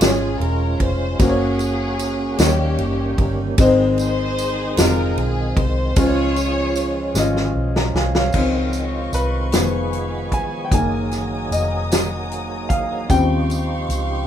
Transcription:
Already playing: grand piano C#3 C#4 F4 C#5, tonewheel organ G#3 C#4 F4, string section F4
0.00 fingered electric bass G#1, grand piano G#3 C#4 F4, string section G#4, snare, ride, tambourine
0.04 grand piano C#5
0.40 fingered electric bass E1, string section A#4, ride
0.78 fingered electric bass F1, string section C5, kick, ride
1.19 fingered electric bass F#1, grand piano A#3 C#4 F#4 C5, tonewheel organ A#3 F#4, string section C#4 G#4, kick, ride, tambourine
1.29 grand piano C#5
1.59 ride, tambourine
1.99 ride, tambourine
2.38 fingered electric bass D#2, tonewheel organ D#3 G3 G4, grand piano D#3 A#3 D#4 G4 C#5, string section A#3 C#4 G4, snare, ride, tambourine
2.78 fingered electric bass F#1, ride
3.18 fingered electric bass G1, kick, ride
3.58 fingered electric bass G#1, grand piano G#2 G#3 C4 D#4 C5, tonewheel organ G#3 C4, kick, ride, tambourine
3.98 string section D#4 G#4 C5, ride, tambourine
4.38 ride, tambourine
4.77 fingered electric bass F1, grand piano G#3 C4 D#4 F4, string section A#4, snare, ride, tambourine
5.17 fingered electric bass B1, string section G#4, ride
5.56 fingered electric bass C2, string section C5, kick, ride
5.96 fingered electric bass C#2, grand piano C#3 G#3 C#4 F4 C5, tonewheel organ F3 C#4, string section F4 G#4 C#5, kick, ride, tambourine
6.06 grand piano C#5
6.36 ride, tambourine
6.75 ride, tambourine
7.14 fingered electric bass G#1, grand piano G#3 C#4 F4 D#5, snare, tambourine
7.37 snare
7.55 fingered electric bass B1
7.76 grand piano A#5, snare
7.94 fingered electric bass C2, grand piano F5 G#5, snare
8.15 grand piano C#5 F5, snare
8.32 fingered electric bass C#2, tonewheel organ D#3 G#3 C4 F4, grand piano D#3 F3, string section D#5 F5 C#6, kick, crash, tambourine
8.37 grand piano C4
8.73 closed hi-hat, tambourine
9.13 fingered electric bass C2, grand piano B4, closed hi-hat, tambourine
9.52 fingered electric bass F1, grand piano D#3 F3 B3, tonewheel organ F3 B3 G#4, string section F5 G#5 B5, snare, closed hi-hat, tambourine
9.93 closed hi-hat
10.32 grand piano G#5, kick, closed hi-hat
10.65 grand piano G5
10.71 fingered electric bass F#1, grand piano D#3 G#3 A#3 G#5, tonewheel organ F#3 A#3 D#4, string section F#4 A#5 D#6, kick, closed hi-hat, tambourine
11.11 snare, closed hi-hat, tambourine
11.51 fingered electric bass F1, grand piano D#5, closed hi-hat, tambourine
11.91 snare, closed hi-hat, tambourine
12.32 closed hi-hat
12.69 grand piano F5, kick, closed hi-hat
13.09 fingered electric bass D#2, grand piano C#3 F3 G3 C4 G5, tonewheel organ F3 G4, string section F5 G5 C6 C#6, kick, closed hi-hat, tambourine
13.50 closed hi-hat, tambourine
13.89 fingered electric bass C#2, closed hi-hat, tambourine

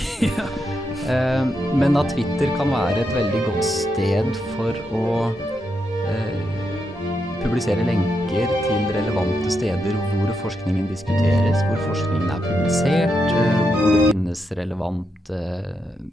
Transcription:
0.19 cello section G2, viola section G3 D4, violin section A#4 D5
0.42 cello section G2, viola section G3 D4, violin section D5
0.64 cello section G2, viola section G3 D4, violin section G4 D5
0.86 cello section G2, viola section G3 D4, violin section D4 D5
1.09 cello section G2, viola section G3 D4, violin section D5
1.31 cello section G2, viola section G3 D4, violin section D#4 D5
1.53 cello section F2, viola section A3 D4, violin section F4 D5
1.76 cello section F2, viola section A3 D4, violin section D5
1.98 cello section F2, viola section A3 D4, violin section G4 D5
2.19 cello section F2, viola section A3 D4, violin section A4 D5
2.41 cello section F2, viola section A3 D4, violin section D5
2.63 cello section F2, viola section A3 D4, violin section D5
2.86 cello section D#2, viola section C4 G4, violin section D#5
3.08 cello section D#2, viola section C4 G4, violin section D#5
3.29 cello section D#2, viola section C4 G4, violin section C5 D#5
3.51 cello section E2, viola section A3 A4, violin section G4 C#5
3.74 cello section E2, viola section A3 A4, violin section C#5
3.97 cello section E2, viola section A3 A4, violin section A4 C#5
4.20 cello section D2, viola section G3 A#4, violin section A#4 D5
4.44 cello section D2, viola section G3 A#4, violin section D5
4.67 cello section D2, viola section G3 A#4, violin section D5
4.90 cello section D2, viola section F#3, violin section D5
5.04 violin section C5
5.13 cello section D2, viola section A3, violin section D5
5.27 violin section D#5
5.37 cello section D2, viola section G3, violin section D5
5.50 violin section C5
5.60 cello section G2, violin section A#4
5.83 viola section G3 A#4, violin section D5
6.05 violin section G4
6.28 cello section G2, violin section D4
6.51 viola section G3 A#4, violin section D5
6.74 violin section D#4
6.95 cello section F2, viola section A3 F4, violin section F4 D5
7.17 viola section A3 F4, violin section D5
7.40 violin section G4
7.62 cello section F2, violin section A4
7.84 viola section A3 F4, violin section D5
8.28 cello section D#2, viola section G3 G4, violin section C5 G5
8.73 violin section G4
8.95 cello section D2, viola section A3 F#4, violin section D4 D5
9.42 violin section F#4
9.65 cello section G2, viola section A#3 G4, violin section G4 D5
11.06 double bass section G1, timpani G2, cello section G2, french horn section A#3, viola section C4, clarinet G4, flute D5, violin section D5 A#5, oboe A#5
11.30 violin section D5
11.52 french horn section G3, violin section D5 G5, oboe G5
11.75 double bass section G1, cello section G2, french horn section D#3, viola section A#3, flute A#4, violin section D5 D#5, oboe D#5
11.99 violin section D5
12.19 french horn section D#3, violin section D5 D#5, oboe D#5
12.42 double bass section F1, cello section F2, french horn section F3, viola section A3, flute D5, violin section D5 F5, oboe F5
12.65 violin section D5
12.86 french horn section G3, violin section D5 G5, oboe G5
13.07 double bass section F1, cello section F2, french horn section A3, viola section D4, clarinet A4, violin section D5 A5, oboe A5
13.29 clarinet F4, violin section D5
13.52 clarinet F4, violin section D5
13.74 double bass section D#2, cello section D#2, viola section C4, french horn section D#4, clarinet G4, flute C5, violin section C5 D#6, oboe D#6
13.97 violin section C5

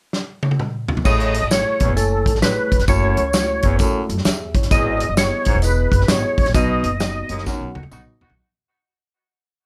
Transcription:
0.13 snare
0.43 high tom
0.51 high tom
0.59 mid tom
0.88 floor tom
0.97 floor tom
1.05 upright bass A1, baritone saxophone A2, tine electric piano A3 E4 G#4 C#5, tonewheel organ D#5, kick, crash, tambourine
1.20 closed hi-hat
1.34 closed hi-hat
1.43 upright bass G#1
1.50 tine electric piano A3 E4 G#4 C#5, tonewheel organ C#5, snare, closed hi-hat, tambourine
1.80 upright bass A1, baritone saxophone E2, kick, closed hi-hat
1.88 upright bass F#1
1.97 tine electric piano A3 E4 C#5 G#5, tonewheel organ A4, closed hi-hat, tambourine
2.26 upright bass G#1, kick, closed hi-hat
2.35 snare
2.42 upright bass A1, tine electric piano A3 E4 G#4 C#5, tonewheel organ B4, snare, closed hi-hat, tambourine
2.72 upright bass E1, kick, closed hi-hat
2.79 upright bass F1, snare, closed hi-hat
2.88 upright bass F#1, baritone saxophone F#2, tine electric piano A3 E4 F#4 C#5, tonewheel organ C#5, kick, closed hi-hat, tambourine
3.17 upright bass C#2, closed hi-hat
3.33 tine electric piano A3 E4 F#4 C#5, snare, closed hi-hat, tambourine
3.62 upright bass F#1, baritone saxophone E2, kick, closed hi-hat
3.79 upright bass C#2, baritone saxophone F#2, tine electric piano A3 E4 F#4 A4, kick, closed hi-hat, tambourine
4.09 upright bass F#2, closed hi-hat
4.18 snare
4.25 upright bass E2, tine electric piano G#4 E5, snare, closed hi-hat, tambourine
4.54 upright bass G1, tine electric piano E4 C#5, kick, closed hi-hat
4.63 snare, closed hi-hat
4.71 upright bass G#1, baritone saxophone E2, tine electric piano B3 E4 G#4 D#5, tonewheel organ D#5, kick, closed hi-hat, tambourine
5.00 closed hi-hat
5.09 upright bass F#1
5.17 tine electric piano B3 E4 G#4 D#5, tonewheel organ C#5, snare, closed hi-hat, tambourine
5.45 upright bass G#1, baritone saxophone G#2, kick, closed hi-hat
5.55 upright bass E1
5.62 tine electric piano B3 E4 G#4 D#5, tonewheel organ B4, closed hi-hat, tambourine
5.92 upright bass F#1, kick, closed hi-hat
6.01 snare
6.08 upright bass G#1, tine electric piano B3 E4 G#4 D#5, tonewheel organ C#5, snare, closed hi-hat, tambourine
6.37 upright bass A1, kick, open hi-hat
6.46 upright bass A#1, snare, closed hi-hat
6.54 upright bass B1, baritone saxophone B2, tine electric piano B3 D#4 F#4 D#5, tonewheel organ D#5, kick, closed hi-hat, tambourine
6.84 upright bass F#1, closed hi-hat
7.00 tine electric piano B3 D#4 F#4 D#5, snare, closed hi-hat, tambourine
7.29 upright bass F#1, baritone saxophone D#2, closed hi-hat
7.38 snare
7.46 baritone saxophone F#2, tine electric piano B3 D#4 F#4 F#5, kick, snare, tambourine
7.61 upright bass B1
7.75 upright bass D#2, horn section B3 D#4 F#4, high tom
7.83 upright bass C#2, high tom
7.91 upright bass B1, tine electric piano B3 D#4 F#4 D#5, horn section B3 D#4 F#4, mid tom, tambourine
8.21 upright bass A1, horn section B3 D#4 F#4, floor tom
8.30 upright bass B1, floor tom

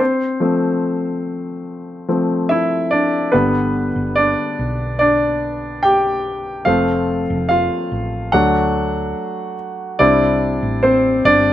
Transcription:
0.00 grand piano C4 C5
0.40 grand piano F3 A3 C4
2.08 grand piano F3 A3 C4
2.49 grand piano E4 E5
2.91 grand piano D4 D5
3.32 fretless electric bass G1, grand piano D3 G3 B3 B4
3.96 fretless electric bass G1
4.16 grand piano D4 D5
4.59 fretless electric bass B1
4.99 grand piano D4 D5
5.83 grand piano G4 G5
6.65 fretless electric bass F1, grand piano F3 A3 C4 F4 F5
7.30 fretless electric bass F1
7.49 grand piano F4 F5
7.92 fretless electric bass A1
8.32 fretless electric bass D2, grand piano F#3 A3 D4 F#4 F#5
9.99 fretless electric bass C2, grand piano G3 C4 D4 E4 D5
10.63 fretless electric bass A1
10.83 grand piano C4 C5
11.25 fretless electric bass G1, grand piano D4 D5

